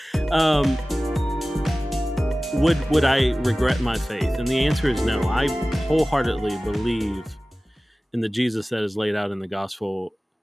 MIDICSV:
0, 0, Header, 1, 7, 480
1, 0, Start_track
1, 0, Key_signature, -3, "major"
1, 0, Tempo, 508475
1, 134, Time_signature, 4, 2, 24, 8
1, 9150, End_track
2, 0, Start_track
2, 0, Title_t, "String machine"
2, 0, Program_c, 0, 50
2, 3974, Note_on_c, 0, 84, 84
2, 7824, Note_off_c, 0, 84, 0
2, 9150, End_track
3, 0, Start_track
3, 0, Title_t, "Vibraphone"
3, 0, Program_c, 1, 11
3, 133, Note_on_c, 1, 75, 96
3, 241, Note_off_c, 1, 75, 0
3, 373, Note_on_c, 1, 75, 97
3, 614, Note_on_c, 1, 79, 97
3, 621, Note_off_c, 1, 75, 0
3, 1060, Note_off_c, 1, 79, 0
3, 1094, Note_on_c, 1, 82, 117
3, 1334, Note_on_c, 1, 79, 99
3, 1341, Note_off_c, 1, 82, 0
3, 1574, Note_on_c, 1, 77, 98
3, 1581, Note_off_c, 1, 79, 0
3, 1802, Note_off_c, 1, 77, 0
3, 1814, Note_on_c, 1, 77, 96
3, 2054, Note_on_c, 1, 75, 101
3, 2061, Note_off_c, 1, 77, 0
3, 2282, Note_off_c, 1, 75, 0
3, 2294, Note_on_c, 1, 75, 97
3, 2374, Note_off_c, 1, 75, 0
3, 2473, Note_on_c, 1, 77, 65
3, 2534, Note_off_c, 1, 77, 0
3, 2534, Note_on_c, 1, 75, 78
3, 3456, Note_off_c, 1, 75, 0
3, 3975, Note_on_c, 1, 76, 86
3, 4204, Note_off_c, 1, 76, 0
3, 4215, Note_on_c, 1, 76, 86
3, 4438, Note_off_c, 1, 76, 0
3, 4455, Note_on_c, 1, 79, 91
3, 4934, Note_on_c, 1, 81, 107
3, 4949, Note_off_c, 1, 79, 0
3, 5174, Note_on_c, 1, 77, 92
3, 5181, Note_off_c, 1, 81, 0
3, 5414, Note_on_c, 1, 76, 100
3, 5421, Note_off_c, 1, 77, 0
3, 5654, Note_on_c, 1, 77, 93
3, 5661, Note_off_c, 1, 76, 0
3, 5894, Note_on_c, 1, 78, 106
3, 5901, Note_off_c, 1, 77, 0
3, 6134, Note_on_c, 1, 80, 103
3, 6141, Note_off_c, 1, 78, 0
3, 6242, Note_off_c, 1, 80, 0
3, 6374, Note_on_c, 1, 82, 103
3, 7296, Note_off_c, 1, 82, 0
3, 9150, End_track
4, 0, Start_track
4, 0, Title_t, "Tine electric piano"
4, 0, Program_c, 2, 4
4, 130, Note_on_c, 2, 62, 77
4, 131, Note_on_c, 2, 63, 70
4, 134, Note_on_c, 2, 65, 72
4, 136, Note_on_c, 2, 67, 74
4, 138, Note_on_c, 2, 70, 91
4, 239, Note_off_c, 2, 62, 0
4, 240, Note_off_c, 2, 63, 0
4, 241, Note_off_c, 2, 65, 0
4, 242, Note_off_c, 2, 67, 0
4, 243, Note_off_c, 2, 70, 0
4, 845, Note_on_c, 2, 62, 87
4, 850, Note_on_c, 2, 63, 77
4, 854, Note_on_c, 2, 65, 78
4, 858, Note_on_c, 2, 67, 75
4, 862, Note_on_c, 2, 70, 93
4, 2023, Note_off_c, 2, 62, 0
4, 2025, Note_off_c, 2, 63, 0
4, 2027, Note_off_c, 2, 65, 0
4, 2029, Note_off_c, 2, 67, 0
4, 2031, Note_off_c, 2, 70, 0
4, 2050, Note_on_c, 2, 60, 98
4, 2052, Note_on_c, 2, 63, 95
4, 2054, Note_on_c, 2, 67, 88
4, 2056, Note_on_c, 2, 68, 93
4, 2058, Note_on_c, 2, 70, 108
4, 2159, Note_off_c, 2, 60, 0
4, 2160, Note_off_c, 2, 63, 0
4, 2161, Note_off_c, 2, 67, 0
4, 2162, Note_off_c, 2, 68, 0
4, 2163, Note_off_c, 2, 70, 0
4, 2770, Note_on_c, 2, 60, 84
4, 2772, Note_on_c, 2, 63, 74
4, 2774, Note_on_c, 2, 67, 75
4, 2776, Note_on_c, 2, 68, 69
4, 2778, Note_on_c, 2, 70, 89
4, 2879, Note_off_c, 2, 60, 0
4, 2880, Note_off_c, 2, 63, 0
4, 2881, Note_off_c, 2, 67, 0
4, 2882, Note_off_c, 2, 68, 0
4, 2883, Note_off_c, 2, 70, 0
4, 3970, Note_on_c, 2, 60, 82
4, 3972, Note_on_c, 2, 64, 73
4, 3974, Note_on_c, 2, 65, 74
4, 3976, Note_on_c, 2, 67, 75
4, 3978, Note_on_c, 2, 69, 88
4, 4079, Note_off_c, 2, 60, 0
4, 4080, Note_off_c, 2, 64, 0
4, 4081, Note_off_c, 2, 65, 0
4, 4082, Note_off_c, 2, 67, 0
4, 4083, Note_off_c, 2, 69, 0
4, 4686, Note_on_c, 2, 60, 85
4, 4690, Note_on_c, 2, 64, 77
4, 4694, Note_on_c, 2, 65, 77
4, 4698, Note_on_c, 2, 67, 76
4, 4702, Note_on_c, 2, 69, 99
4, 5636, Note_off_c, 2, 60, 0
4, 5638, Note_off_c, 2, 64, 0
4, 5640, Note_off_c, 2, 65, 0
4, 5642, Note_off_c, 2, 67, 0
4, 5644, Note_off_c, 2, 69, 0
4, 5889, Note_on_c, 2, 61, 102
4, 5891, Note_on_c, 2, 65, 94
4, 5894, Note_on_c, 2, 66, 94
4, 5896, Note_on_c, 2, 68, 94
4, 5898, Note_on_c, 2, 70, 107
4, 5999, Note_off_c, 2, 61, 0
4, 6000, Note_off_c, 2, 65, 0
4, 6001, Note_off_c, 2, 66, 0
4, 6002, Note_off_c, 2, 68, 0
4, 6003, Note_off_c, 2, 70, 0
4, 6609, Note_on_c, 2, 61, 77
4, 6611, Note_on_c, 2, 65, 74
4, 6613, Note_on_c, 2, 66, 71
4, 6615, Note_on_c, 2, 68, 73
4, 6617, Note_on_c, 2, 70, 94
4, 6719, Note_off_c, 2, 61, 0
4, 6720, Note_off_c, 2, 65, 0
4, 6721, Note_off_c, 2, 66, 0
4, 6722, Note_off_c, 2, 68, 0
4, 6723, Note_off_c, 2, 70, 0
4, 9150, End_track
5, 0, Start_track
5, 0, Title_t, "Analog synth pad"
5, 0, Program_c, 3, 89
5, 134, Note_on_c, 3, 51, 73
5, 134, Note_on_c, 3, 55, 86
5, 134, Note_on_c, 3, 65, 79
5, 134, Note_on_c, 3, 74, 89
5, 2035, Note_off_c, 3, 51, 0
5, 2035, Note_off_c, 3, 55, 0
5, 2035, Note_off_c, 3, 65, 0
5, 2035, Note_off_c, 3, 74, 0
5, 2054, Note_on_c, 3, 56, 84
5, 2054, Note_on_c, 3, 60, 78
5, 2054, Note_on_c, 3, 67, 79
5, 2054, Note_on_c, 3, 70, 91
5, 3954, Note_off_c, 3, 70, 0
5, 3955, Note_off_c, 3, 56, 0
5, 3955, Note_off_c, 3, 60, 0
5, 3955, Note_off_c, 3, 67, 0
5, 3974, Note_on_c, 3, 53, 77
5, 3974, Note_on_c, 3, 55, 82
5, 3974, Note_on_c, 3, 69, 92
5, 3974, Note_on_c, 3, 76, 75
5, 5637, Note_off_c, 3, 53, 0
5, 5637, Note_off_c, 3, 55, 0
5, 5637, Note_off_c, 3, 69, 0
5, 5637, Note_off_c, 3, 76, 0
5, 5654, Note_on_c, 3, 56, 89
5, 5654, Note_on_c, 3, 65, 80
5, 5654, Note_on_c, 3, 66, 82
5, 5654, Note_on_c, 3, 70, 95
5, 7792, Note_off_c, 3, 56, 0
5, 7792, Note_off_c, 3, 65, 0
5, 7792, Note_off_c, 3, 66, 0
5, 7792, Note_off_c, 3, 70, 0
5, 9150, End_track
6, 0, Start_track
6, 0, Title_t, "FM bass"
6, 0, Program_c, 4, 39
6, 133, Note_on_c, 4, 27, 98
6, 425, Note_off_c, 4, 27, 0
6, 502, Note_on_c, 4, 31, 95
6, 572, Note_off_c, 4, 31, 0
6, 854, Note_on_c, 4, 34, 96
6, 1385, Note_off_c, 4, 34, 0
6, 1462, Note_on_c, 4, 31, 104
6, 1532, Note_off_c, 4, 31, 0
6, 1813, Note_on_c, 4, 32, 100
6, 2345, Note_off_c, 4, 32, 0
6, 2422, Note_on_c, 4, 36, 105
6, 2492, Note_off_c, 4, 36, 0
6, 2773, Note_on_c, 4, 39, 94
6, 2930, Note_off_c, 4, 39, 0
6, 3013, Note_on_c, 4, 32, 96
6, 3094, Note_off_c, 4, 32, 0
6, 3253, Note_on_c, 4, 44, 91
6, 3334, Note_off_c, 4, 44, 0
6, 3382, Note_on_c, 4, 36, 100
6, 3452, Note_off_c, 4, 36, 0
6, 3733, Note_on_c, 4, 32, 90
6, 3814, Note_off_c, 4, 32, 0
6, 3974, Note_on_c, 4, 29, 96
6, 4265, Note_off_c, 4, 29, 0
6, 4342, Note_on_c, 4, 33, 103
6, 4412, Note_off_c, 4, 33, 0
6, 4693, Note_on_c, 4, 36, 94
6, 5225, Note_off_c, 4, 36, 0
6, 5302, Note_on_c, 4, 33, 104
6, 5372, Note_off_c, 4, 33, 0
6, 5653, Note_on_c, 4, 30, 99
6, 6185, Note_off_c, 4, 30, 0
6, 6262, Note_on_c, 4, 34, 104
6, 6332, Note_off_c, 4, 34, 0
6, 6613, Note_on_c, 4, 37, 96
6, 6770, Note_off_c, 4, 37, 0
6, 6853, Note_on_c, 4, 30, 91
6, 6934, Note_off_c, 4, 30, 0
6, 7093, Note_on_c, 4, 42, 101
6, 7174, Note_off_c, 4, 42, 0
6, 7222, Note_on_c, 4, 34, 103
6, 7292, Note_off_c, 4, 34, 0
6, 7573, Note_on_c, 4, 30, 92
6, 7654, Note_off_c, 4, 30, 0
6, 9150, End_track
7, 0, Start_track
7, 0, Title_t, "Drums"
7, 132, Note_on_c, 9, 82, 58
7, 133, Note_on_c, 9, 36, 119
7, 226, Note_off_c, 9, 82, 0
7, 228, Note_off_c, 9, 36, 0
7, 262, Note_on_c, 9, 37, 64
7, 265, Note_on_c, 9, 82, 25
7, 357, Note_off_c, 9, 37, 0
7, 359, Note_off_c, 9, 82, 0
7, 374, Note_on_c, 9, 46, 108
7, 375, Note_on_c, 9, 82, 93
7, 468, Note_off_c, 9, 46, 0
7, 469, Note_off_c, 9, 82, 0
7, 496, Note_on_c, 9, 82, 37
7, 590, Note_off_c, 9, 82, 0
7, 608, Note_on_c, 9, 38, 121
7, 614, Note_on_c, 9, 36, 111
7, 615, Note_on_c, 9, 82, 51
7, 702, Note_off_c, 9, 38, 0
7, 708, Note_off_c, 9, 36, 0
7, 710, Note_off_c, 9, 82, 0
7, 743, Note_on_c, 9, 37, 86
7, 744, Note_on_c, 9, 82, 27
7, 837, Note_off_c, 9, 37, 0
7, 838, Note_off_c, 9, 82, 0
7, 849, Note_on_c, 9, 82, 91
7, 854, Note_on_c, 9, 46, 96
7, 944, Note_off_c, 9, 82, 0
7, 948, Note_off_c, 9, 46, 0
7, 985, Note_on_c, 9, 82, 42
7, 1080, Note_off_c, 9, 82, 0
7, 1090, Note_on_c, 9, 82, 57
7, 1094, Note_on_c, 9, 36, 120
7, 1185, Note_off_c, 9, 82, 0
7, 1188, Note_off_c, 9, 36, 0
7, 1223, Note_on_c, 9, 82, 28
7, 1318, Note_off_c, 9, 82, 0
7, 1333, Note_on_c, 9, 46, 107
7, 1336, Note_on_c, 9, 82, 99
7, 1428, Note_off_c, 9, 46, 0
7, 1431, Note_off_c, 9, 82, 0
7, 1464, Note_on_c, 9, 82, 43
7, 1558, Note_off_c, 9, 82, 0
7, 1568, Note_on_c, 9, 38, 115
7, 1573, Note_on_c, 9, 36, 111
7, 1580, Note_on_c, 9, 82, 48
7, 1662, Note_off_c, 9, 38, 0
7, 1668, Note_off_c, 9, 36, 0
7, 1675, Note_off_c, 9, 82, 0
7, 1697, Note_on_c, 9, 82, 25
7, 1791, Note_off_c, 9, 82, 0
7, 1814, Note_on_c, 9, 46, 93
7, 1814, Note_on_c, 9, 82, 100
7, 1908, Note_off_c, 9, 46, 0
7, 1908, Note_off_c, 9, 82, 0
7, 1947, Note_on_c, 9, 82, 38
7, 2041, Note_off_c, 9, 82, 0
7, 2051, Note_on_c, 9, 82, 58
7, 2054, Note_on_c, 9, 36, 124
7, 2145, Note_off_c, 9, 82, 0
7, 2148, Note_off_c, 9, 36, 0
7, 2180, Note_on_c, 9, 82, 29
7, 2182, Note_on_c, 9, 37, 62
7, 2275, Note_off_c, 9, 82, 0
7, 2277, Note_off_c, 9, 37, 0
7, 2293, Note_on_c, 9, 46, 110
7, 2294, Note_on_c, 9, 82, 91
7, 2388, Note_off_c, 9, 46, 0
7, 2388, Note_off_c, 9, 82, 0
7, 2426, Note_on_c, 9, 82, 38
7, 2520, Note_off_c, 9, 82, 0
7, 2528, Note_on_c, 9, 38, 122
7, 2534, Note_on_c, 9, 36, 116
7, 2544, Note_on_c, 9, 82, 52
7, 2622, Note_off_c, 9, 38, 0
7, 2628, Note_off_c, 9, 36, 0
7, 2638, Note_off_c, 9, 82, 0
7, 2663, Note_on_c, 9, 37, 79
7, 2666, Note_on_c, 9, 82, 26
7, 2757, Note_off_c, 9, 37, 0
7, 2760, Note_off_c, 9, 82, 0
7, 2771, Note_on_c, 9, 82, 94
7, 2774, Note_on_c, 9, 46, 106
7, 2865, Note_off_c, 9, 82, 0
7, 2868, Note_off_c, 9, 46, 0
7, 2903, Note_on_c, 9, 82, 41
7, 2997, Note_off_c, 9, 82, 0
7, 3014, Note_on_c, 9, 36, 124
7, 3015, Note_on_c, 9, 82, 55
7, 3108, Note_off_c, 9, 36, 0
7, 3110, Note_off_c, 9, 82, 0
7, 3140, Note_on_c, 9, 82, 26
7, 3234, Note_off_c, 9, 82, 0
7, 3253, Note_on_c, 9, 46, 108
7, 3255, Note_on_c, 9, 82, 98
7, 3348, Note_off_c, 9, 46, 0
7, 3349, Note_off_c, 9, 82, 0
7, 3382, Note_on_c, 9, 82, 41
7, 3476, Note_off_c, 9, 82, 0
7, 3488, Note_on_c, 9, 38, 125
7, 3494, Note_on_c, 9, 36, 110
7, 3495, Note_on_c, 9, 82, 60
7, 3582, Note_off_c, 9, 38, 0
7, 3588, Note_off_c, 9, 36, 0
7, 3590, Note_off_c, 9, 82, 0
7, 3621, Note_on_c, 9, 82, 28
7, 3716, Note_off_c, 9, 82, 0
7, 3722, Note_on_c, 9, 82, 93
7, 3734, Note_on_c, 9, 46, 99
7, 3816, Note_off_c, 9, 82, 0
7, 3828, Note_off_c, 9, 46, 0
7, 3862, Note_on_c, 9, 82, 41
7, 3957, Note_off_c, 9, 82, 0
7, 3974, Note_on_c, 9, 36, 127
7, 3975, Note_on_c, 9, 82, 59
7, 4068, Note_off_c, 9, 36, 0
7, 4069, Note_off_c, 9, 82, 0
7, 4092, Note_on_c, 9, 82, 26
7, 4103, Note_on_c, 9, 37, 64
7, 4187, Note_off_c, 9, 82, 0
7, 4197, Note_off_c, 9, 37, 0
7, 4214, Note_on_c, 9, 46, 112
7, 4217, Note_on_c, 9, 82, 90
7, 4308, Note_off_c, 9, 46, 0
7, 4312, Note_off_c, 9, 82, 0
7, 4338, Note_on_c, 9, 82, 38
7, 4433, Note_off_c, 9, 82, 0
7, 4448, Note_on_c, 9, 38, 113
7, 4454, Note_on_c, 9, 36, 121
7, 4459, Note_on_c, 9, 82, 51
7, 4542, Note_off_c, 9, 38, 0
7, 4548, Note_off_c, 9, 36, 0
7, 4553, Note_off_c, 9, 82, 0
7, 4579, Note_on_c, 9, 82, 29
7, 4583, Note_on_c, 9, 37, 81
7, 4673, Note_off_c, 9, 82, 0
7, 4677, Note_off_c, 9, 37, 0
7, 4690, Note_on_c, 9, 82, 99
7, 4694, Note_on_c, 9, 46, 101
7, 4784, Note_off_c, 9, 82, 0
7, 4788, Note_off_c, 9, 46, 0
7, 4828, Note_on_c, 9, 82, 41
7, 4922, Note_off_c, 9, 82, 0
7, 4929, Note_on_c, 9, 82, 58
7, 4934, Note_on_c, 9, 36, 127
7, 5024, Note_off_c, 9, 82, 0
7, 5028, Note_off_c, 9, 36, 0
7, 5066, Note_on_c, 9, 82, 28
7, 5160, Note_off_c, 9, 82, 0
7, 5173, Note_on_c, 9, 82, 105
7, 5174, Note_on_c, 9, 46, 114
7, 5268, Note_off_c, 9, 46, 0
7, 5268, Note_off_c, 9, 82, 0
7, 5302, Note_on_c, 9, 82, 43
7, 5397, Note_off_c, 9, 82, 0
7, 5408, Note_on_c, 9, 38, 123
7, 5414, Note_on_c, 9, 36, 116
7, 5419, Note_on_c, 9, 82, 58
7, 5502, Note_off_c, 9, 38, 0
7, 5508, Note_off_c, 9, 36, 0
7, 5513, Note_off_c, 9, 82, 0
7, 5548, Note_on_c, 9, 82, 28
7, 5642, Note_off_c, 9, 82, 0
7, 5652, Note_on_c, 9, 82, 97
7, 5654, Note_on_c, 9, 46, 98
7, 5746, Note_off_c, 9, 82, 0
7, 5748, Note_off_c, 9, 46, 0
7, 5784, Note_on_c, 9, 82, 43
7, 5879, Note_off_c, 9, 82, 0
7, 5894, Note_on_c, 9, 36, 127
7, 5894, Note_on_c, 9, 82, 54
7, 5988, Note_off_c, 9, 36, 0
7, 5988, Note_off_c, 9, 82, 0
7, 6023, Note_on_c, 9, 37, 62
7, 6026, Note_on_c, 9, 82, 26
7, 6117, Note_off_c, 9, 37, 0
7, 6120, Note_off_c, 9, 82, 0
7, 6134, Note_on_c, 9, 46, 109
7, 6134, Note_on_c, 9, 82, 98
7, 6228, Note_off_c, 9, 46, 0
7, 6228, Note_off_c, 9, 82, 0
7, 6271, Note_on_c, 9, 82, 40
7, 6365, Note_off_c, 9, 82, 0
7, 6368, Note_on_c, 9, 38, 115
7, 6371, Note_on_c, 9, 82, 52
7, 6373, Note_on_c, 9, 36, 116
7, 6462, Note_off_c, 9, 38, 0
7, 6466, Note_off_c, 9, 82, 0
7, 6468, Note_off_c, 9, 36, 0
7, 6499, Note_on_c, 9, 82, 26
7, 6503, Note_on_c, 9, 37, 72
7, 6593, Note_off_c, 9, 82, 0
7, 6597, Note_off_c, 9, 37, 0
7, 6613, Note_on_c, 9, 82, 103
7, 6614, Note_on_c, 9, 46, 96
7, 6708, Note_off_c, 9, 46, 0
7, 6708, Note_off_c, 9, 82, 0
7, 6739, Note_on_c, 9, 82, 46
7, 6834, Note_off_c, 9, 82, 0
7, 6846, Note_on_c, 9, 82, 60
7, 6853, Note_on_c, 9, 36, 122
7, 6940, Note_off_c, 9, 82, 0
7, 6948, Note_off_c, 9, 36, 0
7, 6981, Note_on_c, 9, 82, 25
7, 7075, Note_off_c, 9, 82, 0
7, 7093, Note_on_c, 9, 46, 113
7, 7095, Note_on_c, 9, 82, 102
7, 7188, Note_off_c, 9, 46, 0
7, 7190, Note_off_c, 9, 82, 0
7, 7225, Note_on_c, 9, 82, 41
7, 7319, Note_off_c, 9, 82, 0
7, 7328, Note_on_c, 9, 38, 121
7, 7333, Note_on_c, 9, 36, 115
7, 7337, Note_on_c, 9, 82, 57
7, 7422, Note_off_c, 9, 38, 0
7, 7428, Note_off_c, 9, 36, 0
7, 7431, Note_off_c, 9, 82, 0
7, 7461, Note_on_c, 9, 82, 28
7, 7555, Note_off_c, 9, 82, 0
7, 7573, Note_on_c, 9, 46, 99
7, 7575, Note_on_c, 9, 82, 96
7, 7668, Note_off_c, 9, 46, 0
7, 7670, Note_off_c, 9, 82, 0
7, 7705, Note_on_c, 9, 82, 41
7, 7799, Note_off_c, 9, 82, 0
7, 9150, End_track
0, 0, End_of_file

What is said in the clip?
um, would would I regret my faith? And the answer is no. I wholeheartedly believe in the Jesus that is laid out in the gospel